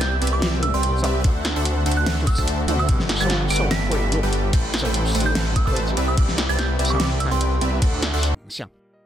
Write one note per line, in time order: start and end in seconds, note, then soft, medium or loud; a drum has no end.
0.00 0.20 C2 loud
0.00 1.21 C3 medium
0.00 1.21 G3 medium
0.00 1.23 B3 medium
0.00 0.19 C4 medium
0.00 1.21 E4 medium
0.00 0.19 G4 medium
0.00 0.19 B4 medium
0.00 0.19 D5 medium
0.00 0.19 E5 loud
0.00 0.15 G6 medium
0.00 snare medium
0.00 closed hi-hat medium
0.00 downlifter medium
0.22 0.40 C2 loud
0.22 0.40 C4 loud
0.22 0.40 G4 medium
0.22 0.40 B4 medium
0.22 0.40 D5 medium
0.22 0.40 E5 loud
0.22 closed hi-hat soft
0.27 closed hi-hat medium
0.33 0.45 D6 medium
0.42 0.72 C2 loud
0.42 0.71 C4 medium
0.42 0.71 G4 medium
0.42 0.71 B4 medium
0.42 0.71 D5 medium
0.42 0.71 E5 loud
0.42 snare loud
0.42 closed hi-hat medium
0.63 0.72 E6 medium
0.63 closed hi-hat medium
0.74 1.02 C2 loud
0.74 0.96 C4 medium
0.74 0.96 G4 medium
0.74 0.96 B4 medium
0.74 0.96 D5 medium
0.74 0.96 G5 loud
0.74 1.04 C6 medium
0.83 closed hi-hat medium
1.04 1.23 C2 loud
1.04 1.22 C4 medium
1.04 1.22 G4 medium
1.04 1.22 B4 medium
1.04 1.22 D5 medium
1.04 1.22 E5 loud
1.04 closed hi-hat medium
1.24 1.54 D2 medium
1.24 4.50 D3 medium
1.24 2.87 A3 medium
1.24 2.87 C4 medium
1.24 1.53 D4 medium
1.24 4.50 F#4 medium
1.24 1.53 A4 medium
1.24 1.53 C5 medium
1.24 1.53 F#5 medium
1.24 kick loud
1.24 closed hi-hat medium
1.45 snare medium
1.45 closed hi-hat medium
1.56 1.84 D2 loud
1.56 1.84 D4 medium
1.56 1.84 A4 medium
1.56 1.84 C5 medium
1.56 1.84 E5 medium
1.56 1.84 F#5 loud
1.65 closed hi-hat medium
1.86 2.05 D2 loud
1.86 2.04 D4 medium
1.86 2.04 A4 medium
1.86 2.04 C5 medium
1.86 2.04 E5 medium
1.86 2.04 F#5 loud
1.86 closed hi-hat soft
1.92 closed hi-hat medium
1.97 2.09 F#6 loud
2.06 2.36 D2 loud
2.06 2.36 D4 loud
2.06 2.36 A4 medium
2.06 2.36 C5 medium
2.06 2.36 E5 medium
2.06 2.36 F#5 loud
2.06 snare loud
2.06 closed hi-hat medium
2.27 2.41 E6 medium
2.27 kick loud
2.27 closed hi-hat medium
2.38 2.66 D2 loud
2.38 2.60 D4 loud
2.38 2.60 A4 medium
2.38 2.61 C5 medium
2.38 2.60 E5 medium
2.38 2.61 A5 loud
2.38 kick medium
2.48 closed hi-hat medium
2.68 2.87 D2 loud
2.68 2.87 D4 medium
2.68 2.87 A4 medium
2.68 2.87 C5 medium
2.68 2.87 E5 medium
2.68 2.87 F#5 medium
2.68 closed hi-hat medium
2.79 2.92 E6 medium
2.89 3.18 G1 medium
2.89 3.18 G3 medium
2.89 7.78 G3 medium
2.89 4.52 B3 medium
2.89 3.18 G4 medium
2.89 3.18 A4 medium
2.89 3.18 B4 medium
2.89 3.18 F#5 medium
2.89 kick loud
2.89 closed hi-hat medium
3.00 snare soft
3.09 snare medium
3.09 closed hi-hat medium
3.20 3.49 G1 loud
3.20 3.48 G3 loud
3.20 3.48 G4 medium
3.20 3.48 A4 medium
3.20 3.48 B4 medium
3.20 3.48 F#5 loud
3.20 3.28 A6 medium
3.30 snare medium
3.30 closed hi-hat medium
3.50 3.69 G1 loud
3.50 3.69 G3 medium
3.50 3.69 G4 medium
3.50 3.69 A4 medium
3.50 3.69 B4 medium
3.50 3.69 F#5 loud
3.50 3.69 D7 medium
3.50 closed hi-hat soft
3.56 closed hi-hat medium
3.71 3.90 G1 loud
3.71 3.90 G3 loud
3.71 3.90 G4 medium
3.71 3.90 A4 medium
3.71 3.90 B4 medium
3.71 3.90 E5 loud
3.71 4.12 B6 medium
3.71 snare loud
3.71 closed hi-hat medium
3.91 4.21 G1 loud
3.91 4.21 G3 medium
3.91 4.21 G4 medium
3.91 4.21 A4 medium
3.91 4.21 B4 medium
3.91 4.21 E5 loud
3.91 closed hi-hat medium
4.12 closed hi-hat medium
4.23 4.51 G1 loud
4.23 4.51 G3 medium
4.23 4.51 G4 medium
4.23 4.51 A4 medium
4.23 4.51 B4 medium
4.23 4.51 G5 loud
4.33 closed hi-hat medium
4.53 4.83 A1 medium
4.53 7.79 C3 medium
4.53 4.82 A3 medium
4.53 5.96 A3 medium
4.53 7.79 E4 medium
4.53 4.82 A4 medium
4.53 4.82 B4 medium
4.53 4.82 C5 medium
4.53 4.82 G5 medium
4.53 kick loud
4.53 closed hi-hat medium
4.53 crash soft
4.74 snare medium
4.74 closed hi-hat medium
4.85 5.13 A1 loud
4.85 5.13 A3 medium
4.85 5.13 A4 medium
4.85 5.13 B4 medium
4.85 5.13 C5 medium
4.85 5.13 G5 loud
4.94 closed hi-hat medium
5.15 5.33 A1 loud
5.15 5.33 A3 medium
5.15 5.33 A4 medium
5.15 5.33 B4 medium
5.15 5.33 C5 medium
5.15 5.33 G5 loud
5.15 closed hi-hat soft
5.20 closed hi-hat medium
5.26 5.38 G6 medium
5.35 5.65 A1 loud
5.35 5.64 A3 medium
5.35 5.64 A4 medium
5.35 5.64 B4 medium
5.35 5.64 C5 medium
5.35 5.64 F#5 loud
5.35 snare loud
5.35 closed hi-hat medium
5.35 crash soft
5.56 5.69 E6 medium
5.56 kick loud
5.56 closed hi-hat medium
5.67 5.95 A1 loud
5.67 5.89 A3 loud
5.67 5.89 A4 medium
5.67 5.89 B4 medium
5.67 5.89 C5 medium
5.67 5.89 A5 loud
5.67 kick medium
5.76 closed hi-hat medium
5.97 6.16 C2 medium
5.97 7.80 B3 medium
5.97 6.15 C4 medium
5.97 6.15 G4 medium
5.97 6.15 B4 medium
5.97 6.15 D5 medium
5.97 6.15 E5 medium
5.97 closed hi-hat medium
6.08 6.20 E6 medium
6.18 6.47 C2 medium
6.18 6.47 C4 medium
6.18 6.47 G4 medium
6.18 6.47 D5 medium
6.18 kick loud
6.18 closed hi-hat medium
6.18 crash medium
6.29 snare soft
6.38 snare medium
6.38 closed hi-hat medium
6.49 6.77 C2 loud
6.49 6.77 C4 medium
6.49 6.77 G4 medium
6.49 6.77 B4 medium
6.49 6.77 D5 medium
6.49 6.77 E5 loud
6.49 6.57 A6 loud
6.59 6.72 G6 medium
6.59 snare medium
6.59 closed hi-hat medium
6.79 6.98 C2 loud
6.79 6.98 C4 medium
6.79 6.97 G4 medium
6.79 6.97 B4 medium
6.79 6.98 D5 medium
6.79 6.98 E5 loud
6.79 closed hi-hat medium
6.85 closed hi-hat medium
6.90 7.03 D6 medium
7.00 7.29 C2 loud
7.00 7.29 C4 loud
7.00 7.29 G4 medium
7.00 7.29 B4 medium
7.00 7.29 D5 medium
7.00 7.29 E5 loud
7.00 snare loud
7.00 closed hi-hat medium
7.00 crash soft
7.20 7.29 E6 medium
7.20 closed hi-hat medium
7.31 7.59 C2 loud
7.31 7.54 C4 medium
7.31 7.54 G4 medium
7.31 7.54 B4 medium
7.31 7.54 D5 medium
7.31 7.54 G5 loud
7.31 7.61 C6 medium
7.41 closed hi-hat medium
7.61 7.80 C2 medium
7.61 7.80 C4 medium
7.61 7.80 G4 medium
7.61 7.80 B4 medium
7.61 7.80 D5 medium
7.61 7.80 E5 loud
7.61 closed hi-hat medium
7.82 8.11 D2 medium
7.82 8.35 D3 medium
7.82 8.35 A3 medium
7.82 8.35 C4 medium
7.82 8.11 D4 medium
7.82 8.35 F#4 medium
7.82 8.11 A4 medium
7.82 8.11 C5 medium
7.82 8.11 E5 medium
7.82 8.11 F#5 medium
7.82 kick loud
7.82 closed hi-hat medium
7.82 crash soft
8.03 snare medium
8.03 closed hi-hat medium
8.14 8.35 D2 loud
8.14 8.35 D4 medium
8.14 8.35 A4 medium
8.14 8.35 C5 medium
8.14 8.35 E5 medium
8.14 8.35 F#5 loud
8.23 closed hi-hat medium